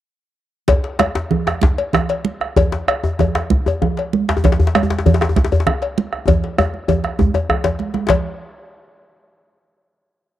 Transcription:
0.68 bombo rim, bombo low, cowbell, djembe slap, low conga, djembe bass
0.84 djembe slap
0.99 bombo rim, cowbell, djembe slap, high conga, djembe tone
1.15 bombo rim, djembe slap
1.31 bombo rim, low conga, djembe bass
1.47 bombo rim, djembe slap, djembe tone
1.61 bombo rim, bombo low, djembe slap, high conga
1.78 cowbell, djembe slap, high conga
1.93 bombo rim, djembe slap, djembe tone, low conga, djembe bass
2.09 bombo rim, cowbell, djembe slap
2.25 high conga
2.41 bombo rim, djembe slap, djembe tone
2.56 bombo rim, bombo low, cowbell, djembe tone, low conga, djembe bass
2.72 djembe slap
2.88 bombo rim, cowbell, djembe slap, djembe tone
3.04 bombo rim, djembe tone
3.19 bombo rim, cowbell, djembe tone, low conga, djembe bass
3.35 bombo rim, djembe slap, djembe tone
3.50 bombo rim, bombo low, high conga
3.66 cowbell, djembe slap, djembe tone, high conga
3.82 djembe tone, djembe bass, low conga
3.97 bombo rim, cowbell, djembe slap
4.13 high conga
4.28 bombo rim, djembe slap, djembe tone
4.37 djembe tone
4.44 bombo rim, bombo low, cowbell, djembe slap, low conga, djembe bass
4.52 djembe slap
4.60 djembe slap, djembe bass
4.67 djembe slap
4.75 bombo rim, cowbell, djembe slap, high conga, djembe tone
4.83 djembe tone
4.90 bombo rim, djembe slap
4.98 djembe slap
5.06 bombo rim, cowbell, djembe bass, low conga
5.14 djembe slap
5.21 bombo rim, djembe slap, djembe tone
5.29 djembe tone
5.36 bombo rim, bombo low, djembe slap, high conga
5.44 djembe slap
5.51 cowbell, djembe slap, high conga, djembe bass
5.60 djembe slap
5.66 bombo rim, djembe slap, djembe tone, djembe bass, low conga
5.82 bombo rim, cowbell, djembe slap
5.98 high conga
6.12 bombo rim, djembe slap, djembe tone
6.27 bombo rim, bombo low, cowbell, djembe slap, djembe tone, djembe bass, low conga
6.44 djembe slap
6.58 bombo rim, cowbell, djembe slap, djembe tone, high conga
6.74 high conga
6.88 cowbell, djembe slap, djembe tone, djembe bass, low conga
7.04 bombo rim, djembe slap, high conga, djembe tone
7.19 bombo rim, bombo low, high conga, djembe tone
7.34 bombo rim, cowbell, djembe tone
7.49 bombo rim, djembe tone, djembe bass, low conga
7.64 bombo rim, cowbell, djembe slap, djembe bass, low conga
7.79 djembe slap, high conga
7.94 djembe slap, high conga
8.09 bombo low, cowbell, djembe slap, djembe bass, low conga

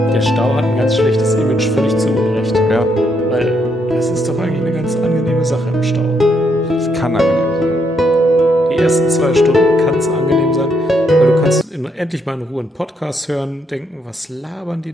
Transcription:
Already playing: A2 C4 B4 G#5
0.09 C5
0.26 C4 A5
0.45 C5
0.63 E4
0.82 C5
0.98 A2 A4
1.19 B3
1.38 D#4
1.59 B3
1.77 A3 C#5
1.96 B3
2.17 A3 B4
2.37 B3
2.55 G#2 A4
2.76 B3
2.96 E4 G#4
3.19 B3
3.41 B2 F#4
3.65 B3
3.91 E4
4.16 B3
4.38 F#3
4.61 B3
4.84 A3
5.04 B3
5.27 B2
5.50 B3
5.74 D#4
5.97 B3
6.20 E3 G#4
6.70 E4
7.19 B3 C#5
7.62 E4
7.99 B3 B4
8.39 E4
8.78 E3 F#4
9.19 F#4
9.36 G#4
9.55 E4 A4
9.93 F#4
10.32 E4
10.71 F#4
10.90 C#5
11.09 D#3 B4
11.45 F#4 C#5

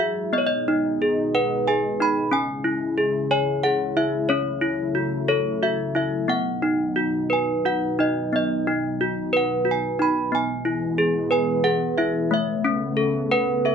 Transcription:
Already playing: F#3 G#3 E4 F#4 G#4
0.00 E5
0.30 B2 G#3 B3 D#4 D#5
0.38 C#5
0.47 D#5
0.68 D#4
1.02 G#4
1.35 B4 F#5
1.68 G#4 G#5
2.00 D#4 B5
2.31 C#3 C#4 E4 G#5
2.64 E4
2.98 G#4
3.31 C#5 G#5
3.63 G#4 F#5
3.97 E4 E5
4.29 F#3 A3 C#4 C#5
4.61 E4
4.95 F#4
5.28 A4 C#5
5.62 F#4 E5
5.95 E4 E5
6.28 B2 B3 D#4 F#5
6.62 D#4
6.96 F#4
7.30 B4 G#5
7.65 F#4 F#5
7.99 D#4 D#5
8.33 B3 D#5
8.67 D#4
9.01 F#4
9.33 B4 F#5
9.65 F#4
9.71 G#5
9.99 D#4 B5
10.32 E3 G#3 B3 G#5
10.65 E4
10.98 G#4
11.31 B4 G#5
11.64 G#4 F#5
11.98 E4 E5
12.29 C#3 A3 B3
12.34 E5
12.64 C#4
12.97 A4
13.31 B4 F#5
13.65 A4 E5

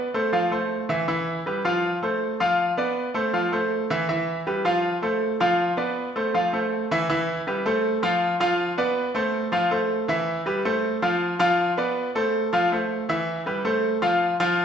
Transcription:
0.14 A3 A4 C5
0.33 F3 F4 F5
0.52 A3 A4 C5
0.89 E3 E4 E5
1.08 E3 E4 E5
1.46 G3 G4 B4
1.65 F3 F4 F5
2.03 A3 A4 C5
2.40 F3 F4 F5
2.77 B3 B4 D5
3.14 A3 A4 C5
3.33 F3 F4 F5
3.52 A3 A4 C5
3.90 E3 E4 E5
4.09 E3 E4 E5
4.47 G3 G4 B4
4.65 F3 F4 F5
5.02 A3 A4 C5
5.40 F3 F4 F5
5.77 B3 B4 D5
6.16 A3 A4 C5
6.34 F3 F4 F5
6.53 A3 A4 C5
6.91 E3 E4 E5
7.09 E3 E4 E5
7.47 G3 G4 B4
7.66 A3 A4 C5
8.03 F3 F4 F5
8.40 F3 F4 F5
8.78 B3 B4 D5
9.15 A3 A4 C5
9.52 F3 F4 F5
9.71 A3 A4 C5
10.08 E3 E4 E5
10.46 G3 G4 B4
10.65 A3 A4 C5
11.02 F3 F4 F5
11.39 F3 F4 F5
11.77 B3 B4 D5
12.15 A3 A4 C5
12.53 F3 F4 F5
12.72 A3 A4 C5
13.09 E3 E4 E5
13.46 G3 G4 B4
13.65 A3 A4 C5
14.02 F3 F4 F5
14.40 F3 F4 F5

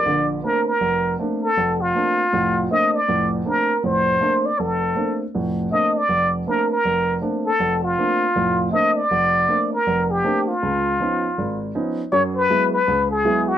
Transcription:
Already playing: A#4 D5
0.06 A#1 D3
0.44 A3 A#3 C4 D4 A#4
0.68 A#4
0.81 F1
1.19 A3 A#3 C4 D4
1.42 A4
1.57 F1
1.81 F4
1.95 A3 A#3 C4 D4
2.33 F1 A2
2.71 A3 A#3 C4 D4 D#5
2.95 D5
3.08 F1 A2
3.45 A3 A#3 C4 D4 A#4
3.84 F1 A2 C5
4.21 A3 A#3 C4 D4
4.46 D5
4.59 F1 A4
4.96 A3 A#3 C4 D4
5.35 F1 A2
5.72 A3 A#3 C4 D4 D#5
5.97 D5
6.09 F1
6.47 A3 A#3 C4 D4 A#4
6.72 A#4
6.85 F1
7.22 A3 A#3 C4 D4
7.45 A4
7.60 F1
7.83 F4
7.98 A3 A#3 C4 D4
8.36 F1 A2
8.72 A3 A#3 C4 D4 D#5
8.96 D5
9.11 F1
9.48 A3 A#3 C4 D4
9.73 A#4
9.87 F1
10.11 G4
10.24 A3 A#3 C4 D4
10.48 F4
10.63 C#2
11.00 F3 B3 C#4 D#4
11.38 G#1
11.75 F3 B3 C#4 D#4
12.12 F#2 F#3 C#5
12.36 B4
12.50 F#3 G#3 B3 E4
12.73 B4
12.88 C#2
13.11 G#4
13.25 F#3 G#3 B3 E4
13.48 F#4

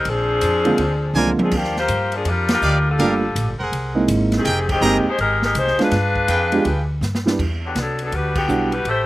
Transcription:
0.05 A#1 F3 C4 D4 G#4, kick, ride
0.41 F2, kick, hi-hat pedal, ride
0.65 D3 G#3 A#3 C4 F4, ride
0.78 D2, kick, ride
1.14 C2 D3 G#3 A#3 C4 F4 A#4 C5 D5 G#5, hi-hat pedal, high tom
1.27 high tom
1.38 muted upright bass stroke, high tom
1.42 F3 C4 D4 G#4
1.51 D#2 F3, kick, crash
1.56 A#3 D4 G4
1.64 snare
1.76 A#3 F4 G4 C5, snare
1.88 G2, kick, hi-hat pedal, ride
2.12 F3 A#3 D4 G#4, ride
2.25 F2 G3 D4 F4 A#4, kick, ride
2.49 snare, ride
2.53 G3 D4 F4 A#4
2.62 D2 G4 D5 D#5 F5, hi-hat pedal
2.89 G3 D4 F4 A4
2.99 G1 G3 A3 A#3 D4 F4 G4 A#4 D5 F5, kick, ride
3.35 A1, kick, hi-hat pedal, ride
3.48 G1
3.59 F1 G#4 A#4 C5 F#5
3.72 C2, kick, ride
3.94 G#3 A#3 C4 D#4 E4
4.08 G#1, kick, hi-hat pedal, ride
4.32 snare, ride
4.37 D#3 C4 G4 G#4
4.45 F1 G#4 A#4 D#5 G5, kick, ride
4.69 D#3 G#3 C4 G4, kick, crash
4.81 G1 G#3 A#3 C4 D#4 G4 G#4 A#4 D#5 A#5, hi-hat pedal
5.05 G#3 D#4 G4, muted upright bass stroke
5.09 C5
5.18 G#1 G#3 D#4 G4 A#4, kick, ride
5.42 G#3 D#4 G4 A#4, snare
5.55 C2 G#3 D#4 G4 C5, kick, hi-hat pedal, ride
5.67 snare
5.78 G#3 B3 D4 F4 G#4 B4, muted upright bass stroke, snare, ride
5.91 G2, kick, snare, ride
6.16 kick
6.28 F2 G#4 B4 F5 G5, kick, hi-hat pedal, ride
6.52 G#3 B3 D4 F4 G4, ride
6.65 D2, kick, ride
7.01 G2, snare, hi-hat pedal
7.15 snare
7.26 G3 B3 D4 E4 G4, snare
7.39 E2, kick, crash
7.65 D3 F#3 B3 G4
7.75 C2 F#3 B3 D4 A4, kick, snare, hi-hat pedal, ride
7.99 F#3 B3 D4 A4, ride
8.12 D2 G3 D4 F#4 B4, kick, ride
8.35 D3 B3 F#4 G4, kick, crash
8.48 B1 G3 B3 D4 E4 F#4, hi-hat pedal
8.72 G3 D4 F#4 B4, ride
8.85 A1 A3 E4 G4 C5, kick, ride

